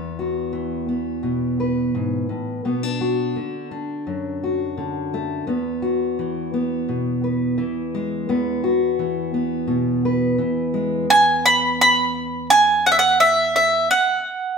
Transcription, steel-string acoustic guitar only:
0.00 1.94 E2 soft
0.00 0.88 B3 soft
0.19 1.60 F#4 soft
0.53 2.60 E3 soft
0.89 2.65 B3 soft
1.23 2.29 B2 soft
1.60 3.01 B4 soft
1.95 2.30 G#2 soft
2.29 2.64 A2 soft
2.65 3.36 B2 soft
2.65 2.83 B3 soft
2.83 3.70 D4 soft
3.01 4.42 F#4 soft
3.36 4.76 D3 soft
3.71 5.43 D4 soft
4.07 5.43 F#2 soft
4.43 5.44 F#4 soft
4.77 5.48 D3 soft
5.14 5.44 A3 soft
5.47 8.28 E2 soft
5.47 6.53 B3 soft
5.82 7.23 F#4 soft
6.19 7.57 E3 soft
6.54 8.29 B3 soft
6.89 7.59 B2 soft
7.24 8.63 B4 soft
7.58 8.67 E3 soft
7.95 8.67 G#3 soft
8.29 13.88 E2 medium
8.29 9.33 B3 soft
8.64 10.04 F#4 soft
8.99 10.37 E3 soft
9.34 13.88 B3 soft
9.67 10.39 B2 soft
10.05 11.06 B4 soft
10.38 11.05 E3 soft
10.74 11.05 G#3 soft

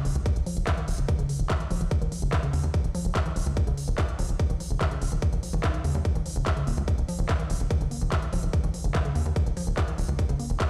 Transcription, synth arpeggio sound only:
0.05 0.09 C#3 medium
0.15 0.19 D#3 medium
0.26 0.30 D#3 medium
0.36 0.38 D#3 medium
0.46 0.52 F3 loud
0.57 0.59 D#3 medium
0.67 0.73 D#3 medium
0.77 0.81 D#3 loud
0.88 0.90 F3 medium
0.98 1.02 C#3 medium
1.08 1.12 D#3 loud
1.19 1.23 C#3 loud
1.29 1.33 C#3 medium
1.40 1.43 D#3 medium
1.50 1.54 D#3 medium
1.60 1.62 D#3 medium
1.71 1.76 F3 loud
1.81 1.83 D#3 medium
1.91 1.97 D#3 medium
2.02 2.05 D#3 loud
2.12 2.14 F3 medium
2.22 2.26 C#3 medium
2.33 2.36 D#3 loud
2.43 2.47 C#3 loud
2.53 2.57 C#3 medium
2.64 2.67 D#3 medium
2.74 2.78 D#3 medium
2.84 2.87 D#3 medium
2.95 3.00 F3 loud
3.05 3.07 D#3 medium
3.15 3.21 D#3 medium
3.26 3.29 D#3 loud
3.36 3.38 F3 medium
3.46 3.50 C#3 medium
3.57 3.61 D#3 loud
3.67 3.71 C#3 loud
3.77 3.81 C#3 medium
3.88 3.92 D#3 medium
3.98 4.02 D#3 medium
4.08 4.11 D#3 medium
4.19 4.24 F3 loud
4.29 4.31 D#3 medium
4.40 4.45 D#3 medium
4.50 4.54 D#3 loud
4.60 4.62 F3 medium
4.71 4.74 C#3 medium
4.81 4.85 D#3 loud
4.91 4.95 C#3 loud
5.02 5.05 C#3 medium
5.12 5.16 D#3 medium
5.22 5.26 D#3 medium
5.33 5.35 D#3 medium
5.43 5.49 F3 medium
5.53 5.57 D#3 loud
5.64 5.66 D#4 medium
5.74 5.78 D#3 medium
5.84 5.88 C#3 loud
5.95 5.98 F#3 medium
6.05 6.11 D#3 medium
6.15 6.19 D#3 loud
6.26 6.28 F3 medium
6.36 6.40 C#3 medium
6.46 6.50 D#3 loud
6.57 6.61 C#3 loud
6.67 6.71 A#3 medium
6.77 6.81 D#3 medium
6.88 6.92 D#3 medium
6.98 7.00 D#3 medium
7.08 7.14 F3 loud
7.19 7.21 D#3 medium
7.29 7.35 D#3 medium
7.40 7.43 D#3 loud
7.50 7.52 F3 medium
7.60 7.64 C#3 medium
7.71 7.74 D#3 loud
7.81 7.85 C#3 loud
7.91 7.95 A#3 medium
8.02 8.05 D#3 medium
8.12 8.16 D#3 medium
8.22 8.25 D#3 medium
8.33 8.38 F3 loud
8.43 8.45 D#3 medium
8.53 8.59 D#3 medium
8.64 8.67 D#3 loud
8.74 8.76 F3 medium
8.84 8.88 C#3 medium
8.95 8.98 D#3 loud
9.05 9.09 C#3 loud
9.15 9.19 A#3 medium
9.26 9.29 D#3 medium
9.36 9.40 D#3 medium
9.46 9.49 D#3 medium
9.57 9.62 F3 loud
9.67 9.69 D#3 medium
9.77 9.83 D#3 medium
9.88 9.92 D#3 loud
9.98 10.00 F3 medium
10.09 10.12 C#3 medium
10.19 10.23 D#3 loud
10.29 10.33 C#3 loud
10.40 10.43 A#3 medium
10.50 10.54 D#3 medium
10.60 10.64 D#3 medium

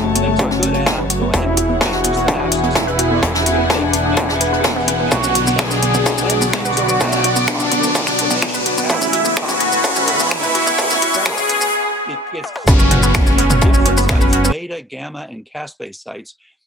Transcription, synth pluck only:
0.04 0.10 C#4 medium
0.15 0.19 B3 medium
0.27 0.31 B3 medium
0.39 0.43 C#4 medium
0.51 0.57 C#4 loud
0.63 0.69 C#4 medium
0.75 0.84 B3 medium
0.86 0.95 B3 medium
0.98 1.02 B4 loud
1.10 1.14 F#4 medium
1.22 1.25 B3 medium
1.34 1.37 B3 medium
1.45 1.52 C#4 medium
1.57 1.66 F#4 medium
1.69 1.78 B3 medium
1.81 1.90 B3 medium
1.93 1.99 D4 medium
2.05 2.08 B3 medium
2.16 2.20 B3 medium
2.28 2.32 D4 medium
2.40 2.46 D4 loud
2.52 2.58 D4 medium
2.64 2.73 B3 medium
2.75 2.84 B3 medium
2.87 2.91 B4 loud
2.99 3.03 F#4 medium
3.11 3.14 B3 medium
3.23 3.26 B3 medium
3.34 3.40 C#4 medium
3.46 3.55 F#4 medium
3.58 3.67 B3 medium
3.70 3.79 B3 medium
3.82 3.88 D4 medium
3.94 3.97 B3 medium
4.05 4.09 B3 medium
4.17 4.21 D4 medium
4.29 4.35 D4 loud
4.41 4.50 B4 medium
4.53 4.59 B4 medium
4.64 4.73 B3 medium
4.76 4.85 B3 loud
4.88 4.94 B4 medium
5.00 5.06 B3 medium
5.12 5.15 B3 medium
5.23 5.29 C#4 medium
5.35 5.44 F#4 medium
5.47 5.56 B3 medium
5.59 5.68 B3 medium
5.71 5.77 D4 medium
5.82 5.86 B3 medium
5.94 5.98 B3 medium
6.06 6.10 D4 medium
6.18 6.24 D4 loud
6.30 6.36 D4 medium
6.41 6.51 B3 medium
6.53 6.57 B3 loud
6.65 6.69 B4 loud
6.77 6.81 F#4 medium
6.89 6.92 B3 medium
7.01 7.04 B3 medium
7.12 7.18 C#4 medium
7.24 7.33 F#4 medium
7.36 7.45 B3 medium
7.48 7.57 B3 medium
7.60 7.66 D4 medium
7.71 7.75 B3 medium
7.83 7.87 B3 medium
7.95 7.99 D4 medium
8.07 8.13 D4 loud
8.19 8.25 D4 medium
8.31 8.40 B3 medium
8.42 8.46 B3 loud
8.54 8.58 B4 loud
8.66 8.70 F#4 medium
8.78 8.81 B3 medium
8.90 8.93 B3 medium
9.01 9.07 C#4 medium
9.13 9.22 F#4 medium
9.25 9.34 B3 medium
9.37 9.46 B3 medium
9.49 9.55 C#4 medium
9.60 9.64 B3 medium
9.72 9.76 B3 medium
9.84 9.88 C#4 medium
9.96 10.02 C#4 loud
10.08 10.14 C#4 medium
10.19 10.29 B3 medium
10.31 10.35 B3 loud
10.43 10.47 B4 loud
10.55 10.59 F#4 medium
10.67 10.70 B3 medium
10.78 10.82 B3 medium
10.90 10.96 C#4 medium
11.02 11.11 F#4 medium
11.14 11.23 B3 medium
11.26 11.35 B3 medium
11.38 11.44 C#4 medium
11.49 11.53 B3 medium
11.61 11.65 B3 medium
12.68 12.71 B3 medium
12.68 12.71 B4 medium
12.79 12.85 C#4 medium
12.79 12.85 C#5 medium
12.91 13.00 F#4 medium
12.91 13.00 F#5 medium
13.03 13.12 B3 medium
13.03 13.12 B4 medium
13.15 13.24 B3 medium
13.15 13.24 B4 medium
13.27 13.33 C#4 medium
13.27 13.33 C#5 medium
13.38 13.42 B3 medium
13.38 13.42 B4 medium
13.50 13.54 B3 medium
13.50 13.54 B4 medium
13.62 13.66 C#4 medium
13.62 13.66 C#5 medium
13.74 13.80 C#4 loud
13.74 13.80 C#5 medium
13.86 13.92 C#4 medium
13.86 13.92 C#5 medium
13.97 14.06 B3 medium
13.97 14.06 B4 medium
14.09 14.13 B3 loud
14.09 14.13 B4 medium
14.21 14.25 B4 loud
14.21 14.25 B5 medium
14.33 14.36 F#4 medium
14.33 14.36 F#5 medium
14.45 14.48 B3 medium
14.45 14.48 B4 medium

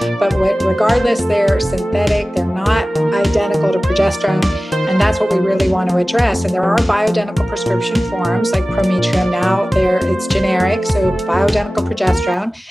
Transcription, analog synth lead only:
0.00 0.33 D5 loud
0.31 0.89 C5 loud
0.90 1.21 C5 medium
1.19 2.37 A4 medium
2.66 3.80 A#4 loud
3.84 4.39 D5 loud
4.43 4.56 D5 loud
4.72 5.56 C5 medium
7.37 8.56 A#4 loud
8.54 9.12 D5 loud
9.13 9.68 D5 loud
9.72 10.27 C5 loud
10.31 10.62 C5 medium
10.60 11.78 A4 medium
12.07 12.34 A#4 loud

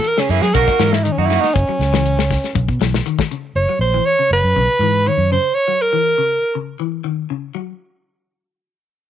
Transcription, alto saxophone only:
0.07 0.21 A#4 medium
0.20 0.32 C#4 medium
0.31 0.44 E4 medium
0.42 0.55 G#4 medium
0.54 0.95 A#4 medium
0.93 1.05 E4 medium
1.04 1.14 D#4 medium
1.12 1.20 C#4 medium
1.19 1.28 D#4 medium
1.26 1.43 E4 medium
1.41 1.55 D#4 medium
1.54 2.55 C#4 medium
3.56 3.79 C#5 medium
3.81 4.07 C5 medium
4.06 4.31 C#5 loud
4.33 5.09 B4 loud
5.08 5.32 C#5 loud
5.32 5.57 C5 medium
5.55 5.83 C#5 loud
5.82 6.56 A#4 medium

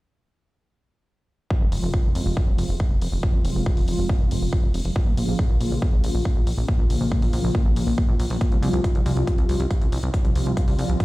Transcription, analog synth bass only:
1.61 1.68 F1 medium
1.72 1.79 F1 medium
1.83 1.90 F1 medium
2.04 2.11 F1 medium
2.15 2.22 F1 loud
2.26 2.33 F1 medium
2.48 2.54 F1 medium
2.58 2.65 F1 loud
2.69 2.76 F1 medium
2.91 2.97 F1 medium
3.01 3.08 F1 medium
3.12 3.19 F1 medium
3.34 3.41 F1 medium
3.45 3.51 F1 loud
3.56 3.62 F1 medium
3.77 3.84 F1 medium
3.88 3.95 F1 loud
3.99 4.05 F1 medium
4.20 4.27 F1 medium
4.31 4.38 F1 loud
4.42 4.49 F1 medium
4.64 4.70 F1 medium
4.74 4.81 F1 loud
4.85 4.92 F1 medium
5.07 5.13 A#1 medium
5.17 5.24 A#1 loud
5.28 5.35 A#1 medium
5.50 5.56 A#1 medium
5.61 5.67 A#1 loud
5.71 5.78 A#1 medium
5.93 6.00 A#1 medium
6.04 6.10 A#1 loud
6.15 6.21 A#1 medium
6.36 6.43 A#1 medium
6.47 6.54 A#1 medium
6.58 6.64 A#1 medium
6.79 6.86 A#1 medium
6.90 6.97 A#1 loud
7.01 7.08 A#1 medium
7.22 7.29 A#1 medium
7.33 7.40 A#1 loud
7.44 7.51 A#1 medium
7.65 7.72 A#1 medium
7.76 7.83 A#1 loud
7.87 7.94 A#1 medium
8.09 8.15 A#1 medium
8.20 8.26 A#1 medium
8.30 8.37 A#1 medium
8.52 8.59 C2 medium
8.62 8.69 C2 loud
8.73 8.80 C2 medium
8.95 9.02 C2 medium
9.06 9.13 C2 loud
9.17 9.23 C2 medium
9.38 9.45 C2 medium
9.49 9.56 C2 loud
9.60 9.67 C2 medium
9.81 9.88 C2 medium
9.92 9.99 C2 medium
10.03 10.10 C2 medium
10.25 10.31 C2 medium
10.35 10.42 C2 loud
10.46 10.53 C2 medium
10.68 10.74 C2 medium
10.78 10.85 C2 loud
10.89 10.96 C2 medium

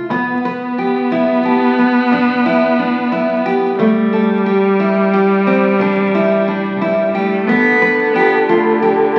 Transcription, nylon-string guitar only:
0.11 0.38 B3 medium
0.45 0.72 B4 medium
0.78 1.05 G4 medium
1.12 1.39 E4 medium
1.45 1.72 G4 medium
1.79 2.06 B3 medium
2.13 2.39 D4 medium
2.46 2.73 E4 medium
2.79 3.06 D4 medium
3.12 3.39 E4 medium
3.46 3.73 G4 medium
3.79 4.06 A3 medium
4.13 4.40 A4 medium
4.46 4.73 G4 medium
4.80 5.07 E4 medium
5.13 5.41 G4 medium
5.47 5.74 C4 medium
5.81 6.08 D4 medium
6.15 6.41 E4 medium
6.48 6.75 D4 medium
6.81 7.08 E4 medium
7.15 7.42 G4 medium
7.49 7.76 B3 medium
7.82 8.09 B4 medium
8.16 8.42 G4 medium
8.49 8.76 F4 medium
8.82 9.09 G4 medium

